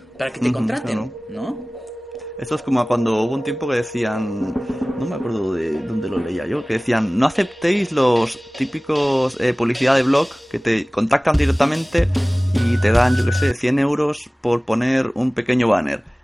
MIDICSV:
0, 0, Header, 1, 5, 480
1, 0, Start_track
1, 0, Key_signature, -6, "minor"
1, 0, Tempo, 800000
1, 1049, Time_signature, 4, 2, 24, 8
1, 8107, End_track
2, 0, Start_track
2, 0, Title_t, "Soft synth lead"
2, 0, Program_c, 0, 80
2, 7538, Note_on_c, 0, 90, 127
2, 8107, Note_off_c, 0, 90, 0
2, 8107, End_track
3, 0, Start_track
3, 0, Title_t, "Synth texture"
3, 0, Program_c, 1, 99
3, 0, Note_on_c, 1, 70, 75
3, 6333, Note_off_c, 1, 70, 0
3, 6811, Note_on_c, 1, 75, 84
3, 8107, Note_off_c, 1, 75, 0
3, 8107, End_track
4, 0, Start_track
4, 0, Title_t, "Sub bass"
4, 0, Program_c, 2, 38
4, 6805, Note_on_c, 2, 39, 100
4, 6931, Note_off_c, 2, 39, 0
4, 7190, Note_on_c, 2, 42, 95
4, 8107, Note_off_c, 2, 42, 0
4, 8107, End_track
5, 0, Start_track
5, 0, Title_t, "Drums"
5, 89, Note_on_c, 9, 46, 77
5, 149, Note_off_c, 9, 46, 0
5, 234, Note_on_c, 9, 42, 39
5, 294, Note_off_c, 9, 42, 0
5, 332, Note_on_c, 9, 46, 59
5, 392, Note_off_c, 9, 46, 0
5, 567, Note_on_c, 9, 46, 78
5, 627, Note_off_c, 9, 46, 0
5, 807, Note_on_c, 9, 46, 54
5, 867, Note_off_c, 9, 46, 0
5, 952, Note_on_c, 9, 42, 36
5, 1012, Note_off_c, 9, 42, 0
5, 1046, Note_on_c, 9, 46, 78
5, 1106, Note_off_c, 9, 46, 0
5, 1285, Note_on_c, 9, 46, 50
5, 1345, Note_off_c, 9, 46, 0
5, 1532, Note_on_c, 9, 46, 81
5, 1592, Note_off_c, 9, 46, 0
5, 1769, Note_on_c, 9, 46, 65
5, 1829, Note_off_c, 9, 46, 0
5, 2011, Note_on_c, 9, 46, 73
5, 2071, Note_off_c, 9, 46, 0
5, 2251, Note_on_c, 9, 46, 62
5, 2311, Note_off_c, 9, 46, 0
5, 2487, Note_on_c, 9, 46, 81
5, 2547, Note_off_c, 9, 46, 0
5, 2643, Note_on_c, 9, 38, 30
5, 2703, Note_off_c, 9, 38, 0
5, 2725, Note_on_c, 9, 46, 61
5, 2734, Note_on_c, 9, 38, 80
5, 2785, Note_off_c, 9, 46, 0
5, 2794, Note_off_c, 9, 38, 0
5, 2801, Note_on_c, 9, 46, 51
5, 2816, Note_on_c, 9, 38, 79
5, 2861, Note_off_c, 9, 46, 0
5, 2875, Note_on_c, 9, 46, 61
5, 2876, Note_off_c, 9, 38, 0
5, 2887, Note_on_c, 9, 38, 82
5, 2922, Note_off_c, 9, 46, 0
5, 2922, Note_on_c, 9, 46, 55
5, 2933, Note_off_c, 9, 38, 0
5, 2933, Note_on_c, 9, 38, 67
5, 2972, Note_off_c, 9, 46, 0
5, 2972, Note_on_c, 9, 46, 88
5, 2993, Note_off_c, 9, 38, 0
5, 3032, Note_off_c, 9, 46, 0
5, 3120, Note_on_c, 9, 38, 35
5, 3180, Note_off_c, 9, 38, 0
5, 3213, Note_on_c, 9, 46, 52
5, 3273, Note_off_c, 9, 46, 0
5, 3446, Note_on_c, 9, 46, 79
5, 3506, Note_off_c, 9, 46, 0
5, 3690, Note_on_c, 9, 46, 56
5, 3698, Note_on_c, 9, 38, 47
5, 3750, Note_off_c, 9, 46, 0
5, 3758, Note_off_c, 9, 38, 0
5, 3931, Note_on_c, 9, 46, 75
5, 3991, Note_off_c, 9, 46, 0
5, 4067, Note_on_c, 9, 42, 42
5, 4127, Note_off_c, 9, 42, 0
5, 4170, Note_on_c, 9, 46, 63
5, 4230, Note_off_c, 9, 46, 0
5, 4410, Note_on_c, 9, 46, 73
5, 4470, Note_off_c, 9, 46, 0
5, 4649, Note_on_c, 9, 46, 56
5, 4709, Note_off_c, 9, 46, 0
5, 4795, Note_on_c, 9, 42, 39
5, 4855, Note_off_c, 9, 42, 0
5, 4894, Note_on_c, 9, 46, 80
5, 4954, Note_off_c, 9, 46, 0
5, 5127, Note_on_c, 9, 46, 61
5, 5187, Note_off_c, 9, 46, 0
5, 5372, Note_on_c, 9, 46, 81
5, 5432, Note_off_c, 9, 46, 0
5, 5849, Note_on_c, 9, 46, 76
5, 5909, Note_off_c, 9, 46, 0
5, 6091, Note_on_c, 9, 46, 60
5, 6151, Note_off_c, 9, 46, 0
5, 6805, Note_on_c, 9, 36, 109
5, 6807, Note_on_c, 9, 46, 82
5, 6865, Note_off_c, 9, 36, 0
5, 6867, Note_off_c, 9, 46, 0
5, 6961, Note_on_c, 9, 38, 41
5, 7021, Note_off_c, 9, 38, 0
5, 7046, Note_on_c, 9, 46, 63
5, 7106, Note_off_c, 9, 46, 0
5, 7189, Note_on_c, 9, 36, 91
5, 7249, Note_off_c, 9, 36, 0
5, 7288, Note_on_c, 9, 46, 96
5, 7295, Note_on_c, 9, 38, 105
5, 7348, Note_off_c, 9, 46, 0
5, 7355, Note_off_c, 9, 38, 0
5, 7530, Note_on_c, 9, 46, 67
5, 7536, Note_on_c, 9, 38, 58
5, 7590, Note_off_c, 9, 46, 0
5, 7596, Note_off_c, 9, 38, 0
5, 7769, Note_on_c, 9, 46, 100
5, 7770, Note_on_c, 9, 36, 99
5, 7829, Note_off_c, 9, 46, 0
5, 7830, Note_off_c, 9, 36, 0
5, 7907, Note_on_c, 9, 42, 42
5, 7967, Note_off_c, 9, 42, 0
5, 8007, Note_on_c, 9, 46, 61
5, 8067, Note_off_c, 9, 46, 0
5, 8107, End_track
0, 0, End_of_file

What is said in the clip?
para que te contraten, ¿no? Esto es como cuando hubo un tiempo que decían, no me acuerdo de dónde lo leía yo, que decían, no aceptéis los típicos eh, publicidad de blog que te contactan directamente y te dan, yo qué sé, 100 euros por poner un pequeño banner.